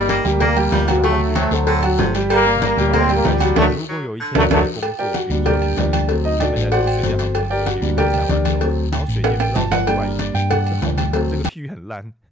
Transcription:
Already playing: G1 D#3 G3 A#3 A#4 D5
0.09 A#3, cowbell, high conga, low agogo, short guiro
0.25 D2 G3 A#3 G4 G5, high conga, short guiro
0.40 G3 A#3 A#4 D5, cowbell, high conga, low conga, low agogo, long guiro
0.56 G3 G4 G5, high conga, low agogo
0.72 D2 G3, cowbell, high conga, low timbale, short guiro
0.88 F#3 F#4 F#5, cowbell, high conga, low agogo, short guiro
1.04 F#3 A3 F#4 F#5, cowbell, high conga, low agogo, long guiro
1.20 high conga
1.35 F#3 A3 A4 C5, cowbell, high conga, low agogo, short guiro
1.51 D2 D3 F#3 A3 A4 C5, short guiro
1.67 D3, cowbell, high conga, low agogo, long guiro
1.83 F#3 F#4 F#5, low agogo
1.98 G1 C3 A3 A4 C5, cowbell, high conga, low timbale, short guiro
2.15 G3 G4 G5, cowbell, low agogo, short guiro
2.30 G3 A#3, cowbell, high conga, low agogo, long guiro
2.46 A#3 A#4 D5, high conga
2.62 G3 A#3, cowbell, high conga, low agogo, short guiro
2.77 D2 G3 G4 G5, high conga, short guiro
2.93 G3 A#3 C4 A#4 D5, cowbell, high conga, low conga, low agogo, long guiro
3.09 G3 A#3 G4 G5, high conga, low agogo
3.25 D2 D3 G3, cowbell, high conga, low timbale, short guiro
3.40 F#3 F#4 F#5, cowbell, high conga, low agogo, short guiro
3.56 D2 D3 F#3 A3 D4 F#4 A4, cowbell, high conga, high timbale, long guiro
3.89 F#3
4.20 D3
4.35 D2 D3 F#3 A3 D4 F#4 A4, cowbell, high conga, high timbale, long guiro
4.50 D2 C3 D3 F#3 A3 D4 F#4 A4, cowbell, high conga, high timbale, long guiro
4.83 cowbell, high conga, low agogo, long guiro
4.99 G4 A#4 D5 G5, high conga
5.14 F#4 F#5, cowbell, high conga, low agogo, short guiro
5.30 D2 G3 A#3 D4, high conga, short guiro
5.46 G4 A#4 D5 G5, cowbell, high conga, low conga, low agogo, long guiro
5.62 high conga, low agogo
5.77 D2 D4 G4 A#4 D5, cowbell, high conga, low timbale, short guiro
5.93 cowbell, high conga, low agogo, short guiro
6.08 F#3 A3 C4, cowbell, high conga, low agogo, long guiro
6.25 D#4 D#5, high conga
6.40 D4 F#4 A4 D5, cowbell, high conga, low agogo, short guiro
6.56 A1, short guiro
6.72 F#4 C5 D5 F#5, cowbell, high conga, low agogo, long guiro
6.87 high conga, low agogo
7.03 G1 C4 F#4 A4 C5, cowbell, high conga, short guiro
7.19 cowbell, low agogo, short guiro
7.35 cowbell, high conga, low agogo, long guiro
7.50 G4 A#4 D5 G5, high conga
7.66 F#4 F#5, cowbell, high conga, low agogo, short guiro
7.81 D2 G3 A#3 D4, high conga, short guiro
7.98 G4 A#4 D5 G5, cowbell, high conga, low conga, low agogo, long guiro
8.13 high conga, low conga, low agogo
8.29 D2 D4 G4 A#4 D5, cowbell, high conga, short guiro
8.45 cowbell, high conga, low agogo, short guiro
8.61 F#3 A3 C4, cowbell, high conga, low agogo, long guiro
8.77 high conga
8.93 cowbell, high conga, low agogo, short guiro
9.08 A1, high conga, short guiro
9.24 F#5, cowbell, high timbale, low agogo, long guiro
9.40 G5, high conga, high timbale, low agogo
9.56 G1 A5, cowbell, high conga, low timbale, short guiro
9.71 F#5, cowbell, high conga, low timbale, low agogo, short guiro
9.87 G3 A#3 D4 G5, cowbell, high conga, low agogo, long guiro
10.03 A#4, high conga
10.19 D5, cowbell, high conga, low agogo, short guiro
10.34 G2 G5, high conga, short guiro
10.50 F#5, cowbell, high conga, low conga, low agogo, long guiro
10.66 high conga, low agogo
10.82 D2, cowbell, high conga, low timbale, short guiro
10.98 cowbell, high conga, low agogo, short guiro
11.13 F#3 A3 C4, cowbell, high conga, low agogo, long guiro
11.29 high conga
11.45 cowbell, high conga, low agogo, short guiro

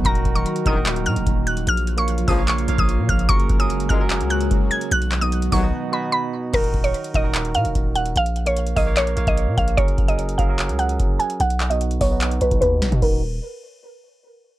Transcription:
Already playing: D#3 F#3 F#4
0.04 D#1 D#3 A#3 D#4 F#4 A#4 A#5, kick, closed hi-hat
0.15 closed hi-hat
0.25 D#1, kick, closed hi-hat
0.35 D#3 D#4 F#4 A#4 C#6, closed hi-hat
0.46 closed hi-hat
0.56 closed hi-hat
0.65 D#1 A#1 F#2 D#3 D#4 F#4 A#4 D#6, kick, closed hi-hat
0.75 D#3 D#4 F#4 A#4
0.86 clap, closed hi-hat
0.96 closed hi-hat
1.06 A#2 F6, closed hi-hat
1.16 D#1, closed hi-hat
1.27 D#1, kick, closed hi-hat
1.47 F#6, closed hi-hat
1.57 closed hi-hat
1.67 A#1 C#3 F3 A#3 F4 F6, closed hi-hat
1.77 closed hi-hat
1.87 closed hi-hat
1.97 A#3 A#4 C#5 F5 C#6, closed hi-hat
2.08 closed hi-hat
2.18 closed hi-hat
2.27 A#1 C#2 A#2 F3 A#3 A#4 C#5 F5 D#6, kick, open hi-hat
2.37 A#3 A#4 C#5 F5
2.48 C#6, clap, closed hi-hat
2.58 closed hi-hat
2.68 A#1 A#3 A#4 C#5 F5, closed hi-hat
2.78 A#1 D#6, kick, closed hi-hat
2.89 closed hi-hat
2.99 A#2
3.09 A#1 F6, kick, closed hi-hat
3.19 closed hi-hat
3.28 F#1 C#3 F#3 G#3 C#4 F#4 G#4 A#4 C#6, kick, closed hi-hat
3.40 closed hi-hat
3.49 F#1, kick, closed hi-hat
3.59 F#3 C#4 G#4 A#4 D#6, closed hi-hat
3.70 closed hi-hat
3.80 closed hi-hat
3.89 F#1 C#2 A#2 F#3 G#3 C#4 G#4 A#4 F6, kick, closed hi-hat
3.99 F#3 C#4 G#4 A#4
4.10 clap, closed hi-hat
4.20 C#2, closed hi-hat
4.30 F#6, closed hi-hat
4.41 closed hi-hat
4.51 F#1, kick, closed hi-hat
4.71 G#6, closed hi-hat
4.81 closed hi-hat
4.91 B1 D#3 F#3 B3 F#6, closed hi-hat
5.02 closed hi-hat
5.12 clap, closed hi-hat
5.21 B2 B3 D#4 F#4 D#6, closed hi-hat
5.32 closed hi-hat
5.42 closed hi-hat
5.51 B1 D#2 B2 F#3 B3 D#4 F#4 C#6, kick, open hi-hat
5.62 B2 B3 D#4 F#4
5.92 B2 B3 D#4 F#4 B5
6.12 B5
6.53 D#1 D#3 D#4 F#4 A#4, kick, closed hi-hat, crash
6.64 closed hi-hat
6.74 D#1, kick, closed hi-hat
6.83 D#3 D#4 F#4 A#4 C#5, closed hi-hat
6.94 closed hi-hat
7.04 closed hi-hat
7.14 D#1 D#3 D#4 F#4 A#4 D#5, kick, closed hi-hat
7.24 D#3 D#4 F#4 A#4
7.34 clap, closed hi-hat
7.45 closed hi-hat
7.55 A#2 F5, closed hi-hat
7.65 D#1, closed hi-hat
7.75 D#1, kick, closed hi-hat
7.95 F#5, closed hi-hat
8.06 closed hi-hat
8.16 A#1 F5, closed hi-hat
8.26 closed hi-hat
8.36 closed hi-hat
8.45 A#3 A#4 C#5 F5, closed hi-hat
8.57 closed hi-hat
8.67 closed hi-hat
8.76 A#1 A#3 A#4 C#5 D#5 F5, kick, open hi-hat
8.86 A#3 A#4 C#5 F5
8.96 C#5, clap, closed hi-hat
9.07 closed hi-hat
9.16 A#1 A#3 A#4 C#5 F5, closed hi-hat
9.27 A#1 D#5, kick, closed hi-hat
9.37 closed hi-hat
9.48 A#2
9.58 A#1 F5, kick, closed hi-hat
9.68 closed hi-hat
9.77 F#1 F#3 C#4 G#4 A#4 C#5, kick, closed hi-hat
9.88 closed hi-hat
9.98 F#1, kick, closed hi-hat
10.07 F#3 C#4 G#4 A#4 D#5, closed hi-hat
10.19 closed hi-hat
10.29 closed hi-hat
10.38 F#1 F#3 C#4 G#4 A#4 F5, kick, closed hi-hat
10.48 F#3 C#4 G#4 A#4
10.59 clap, closed hi-hat
10.69 C#2, closed hi-hat
10.79 F#5, closed hi-hat
10.89 closed hi-hat
11.00 F#1, kick, closed hi-hat
11.19 G#5, closed hi-hat
11.30 closed hi-hat
11.40 B1 F#5, closed hi-hat
11.50 closed hi-hat
11.60 clap, closed hi-hat
11.70 B2 B3 D#4 F#4 D#5, closed hi-hat
11.81 closed hi-hat
11.91 closed hi-hat
12.00 B1 B2 B3 D#4 F#4 C#5, kick, open hi-hat
12.10 B2 B3 D#4 F#4
12.21 clap, closed hi-hat
12.31 closed hi-hat
12.41 B1 B2 B3 D#4 F#4 B4, closed hi-hat
12.51 B1, kick, closed hi-hat
12.61 D#2 B4, kick, closed hi-hat
12.82 A#1, snare, closed hi-hat
12.92 B2, kick, closed hi-hat
13.02 D#1 D#3 D#4 F#4 A#4, kick, crash

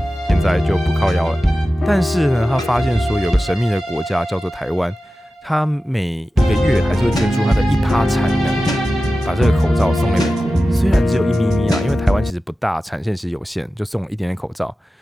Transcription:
Already playing: C#4 D#4 G#4 F5
0.29 D#2 D#3 D#4 F4 G4, kick, floor tom
0.71 G5
0.86 D#2
1.07 cross-stick
1.26 F5
1.44 D#2 G5, kick, floor tom
1.63 floor tom
1.81 D#4 F4 G4 F5
2.59 cross-stick
2.76 floor tom
2.95 floor tom
3.33 kick, crash
6.37 F1 C3 G#3 C4 F4 C5 G5, kick, floor tom, crash, shaker
6.55 shaker
6.75 shaker
6.93 A#4, shaker
7.12 snare, shaker
7.16 G#4
7.32 shaker
7.51 G1, kick, floor tom, shaker
7.70 floor tom, shaker
7.89 G#3 C4 F4 G4, shaker
8.08 shaker
8.28 shaker
8.47 shaker
8.65 snare, shaker
8.84 floor tom, shaker
9.03 floor tom, shaker
9.22 shaker
9.41 D#2 F2 D#3 A#3 D#4 F4 A#4, floor tom, shaker
9.60 shaker
9.80 shaker
9.98 shaker
10.17 snare, shaker
10.36 shaker
10.55 F2, floor tom, shaker
10.74 floor tom, shaker
10.93 A#3 D#4 F4 A#4, kick, shaker
11.12 shaker
11.33 shaker
11.50 floor tom, shaker
11.68 snare, shaker
11.88 floor tom, shaker
12.07 kick, floor tom, shaker
12.26 shaker

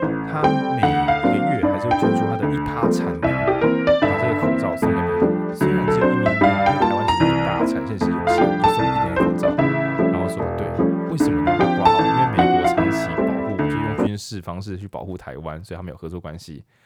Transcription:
0.02 A1
0.43 G3 A3 C4 G5
0.83 D2 F#5
1.08 F5
1.23 F#3 A#3 C4 D4
1.63 G2 D5
1.91 G5
2.02 F3 G3 A3 A#3 C4
2.43 D2
2.83 F3 G3 A3 A#3 C4
3.23 C2 E5
3.48 G4
3.61 E3 A#3 C4 A#4
3.87 D5
4.02 G1 G2 E5
4.42 E3 A#3 C4
4.82 F2 A3
5.21 F3 G3 A3 D4
5.61 D2 F#3
5.88 A4
6.01 F#3 C4 D4 C5
6.26 E5
6.41 G2 G3 F5
6.66 G5
6.80 G3 A#3 F4 A5
7.08 A#5
7.20 C2 E3
7.59 A#3 C4 E4
8.01 F2 A3
8.27 F4 F5
8.38 F3 G3 A3 D4 G4 G5
8.64 A4 A5
8.79 C2
9.16 F3 G3 A3 D4 C5
9.21 C4
9.43 D5
9.48 D4
9.58 A1 C#3 E5
9.62 E4
9.99 F3 G3 A3 C#4
10.39 E1
10.79 F3 G3 A3 C#4
11.20 D2 D3
11.47 F4 F5
11.59 F3 C4 D4 G4 G5
11.85 A4 A5
11.99 A1
12.37 F3 C4 D4 F#4 F#5
12.64 F4 F5
12.77 A1 E4 E5
13.18 G3 A3 C4
13.59 D2
13.98 F#3 A#3 C4 D4

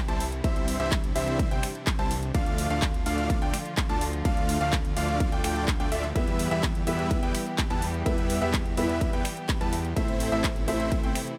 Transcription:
Already playing: C3 E3 G3 E4
0.08 C2 G3 C4 E4 C5 A5, closed hi-hat
0.20 open hi-hat
0.32 closed hi-hat
0.44 C2 G3 C4 D4 E4 C5 E5, kick, closed hi-hat, ride
0.56 closed hi-hat
0.68 open hi-hat
0.80 C2 G3 C4 E4 C5 E5, closed hi-hat
0.92 kick, clap, closed hi-hat, ride
1.04 closed hi-hat
1.15 C2 G3 C4 E4 C5 E5, open hi-hat
1.28 closed hi-hat
1.39 kick, closed hi-hat, ride
1.51 C2 G3 C4 E4 C5 G5, closed hi-hat
1.63 finger snap, open hi-hat
1.75 closed hi-hat
1.87 kick, clap, closed hi-hat, ride
1.99 C2 G3 C4 E4 C5 A5, closed hi-hat
2.11 open hi-hat
2.23 closed hi-hat
2.35 D2 D3 F3 A3 D4 F4 D5 F5, kick, closed hi-hat, ride
2.46 closed hi-hat
2.58 open hi-hat
2.70 D2 A3 D4 F4 D5 F5, closed hi-hat
2.82 kick, clap, closed hi-hat, ride
2.94 closed hi-hat
3.06 D2 A3 D4 F4 D5 F5, open hi-hat
3.18 closed hi-hat
3.30 kick, closed hi-hat, ride
3.42 D2 A3 D4 F4 D5 G5, closed hi-hat
3.54 finger snap, open hi-hat
3.66 closed hi-hat
3.77 kick, clap, closed hi-hat, ride
3.89 D2 A3 D4 F4 D5 A5, closed hi-hat
4.01 open hi-hat
4.13 closed hi-hat
4.25 D2 A3 D4 F4 D5 F5, kick, closed hi-hat, ride
4.37 closed hi-hat
4.49 open hi-hat
4.61 D2 A3 D4 F4 D5 F5, closed hi-hat
4.73 kick, clap, closed hi-hat, ride
4.85 closed hi-hat
4.96 D2 A3 D4 F4 D5 F5, open hi-hat
5.08 closed hi-hat
5.20 kick, closed hi-hat, ride
5.32 D2 A3 D4 F4 D5 G5, closed hi-hat
5.44 D2 A3 D4 F4 D5 G5, finger snap, open hi-hat
5.56 closed hi-hat
5.68 kick, clap, closed hi-hat, ride
5.80 D2 A3 D4 F4 D5 G5, closed hi-hat
5.92 D2 A3 D4 F4 D5 E5, open hi-hat
6.04 closed hi-hat
6.14 E2 E3 G3 B3 E4 G4 B4 E5, kick, closed hi-hat, ride
6.27 closed hi-hat
6.39 open hi-hat
6.51 E2 G3 B3 E4 B4 E5, closed hi-hat
6.63 kick, clap, closed hi-hat, ride
6.75 closed hi-hat
6.86 E2 G3 B3 E4 B4 E5, open hi-hat
6.99 closed hi-hat
7.11 kick, closed hi-hat, ride
7.23 E2 G3 B3 E4 B4 G5, closed hi-hat
7.35 finger snap, open hi-hat
7.46 closed hi-hat
7.58 kick, clap, closed hi-hat, ride
7.70 E2 G3 B3 E4 B4 A5, closed hi-hat
7.82 open hi-hat
7.94 closed hi-hat
8.05 E2 G3 B3 E4 B4 E5, kick, closed hi-hat, ride
8.18 closed hi-hat
8.30 open hi-hat
8.42 E2 G3 B3 E4 B4 E5, closed hi-hat
8.54 kick, clap, closed hi-hat, ride
8.66 closed hi-hat
8.76 E2 G3 B3 E4 B4 E5, open hi-hat
8.89 closed hi-hat
9.01 kick, closed hi-hat, ride
9.13 E2 G3 B3 E4 B4 G5, closed hi-hat
9.25 finger snap, open hi-hat
9.37 closed hi-hat
9.49 kick, clap, closed hi-hat, ride
9.61 E2 G3 B3 E4 B4 A5, closed hi-hat
9.73 open hi-hat
9.85 closed hi-hat
9.95 A1 C3 E3 A3 C4 E4 C5 E5, kick, closed hi-hat, ride
10.08 closed hi-hat
10.20 open hi-hat
10.32 A1 A3 C4 E4 C5 E5, closed hi-hat
10.44 kick, clap, closed hi-hat, ride
10.56 closed hi-hat
10.67 A1 A3 C4 E4 C5 E5, open hi-hat
10.80 closed hi-hat
10.92 kick, closed hi-hat, ride
11.04 A1 A3 C4 E4 C5 G5, closed hi-hat
11.15 finger snap, open hi-hat
11.27 closed hi-hat

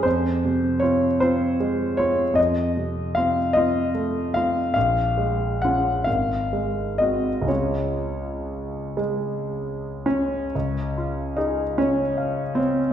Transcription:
0.03 F2 C5
0.45 C3
0.80 C4 F4 C#5
1.20 C4 F4 C5
1.60 G#3
1.97 C4 F4 C#5
2.34 F2 D#5
2.77 C3
3.15 C4 F4 F5
3.53 C4 F4 D#5
3.95 A3
4.34 C4 F4 F5
4.74 A#1 F5
5.17 G#3
5.62 C#4 F4 F#5
6.04 G#1 F5
6.53 G#3
6.98 C4 F#4 D#5
7.42 C#2
7.47 G#3 C#4 F4 C#5
8.97 G#3
10.06 C#4
10.55 C#2
10.98 F4
11.37 D#4 G#4
11.78 C#4 C#5
12.18 F5
12.55 C4 C#5

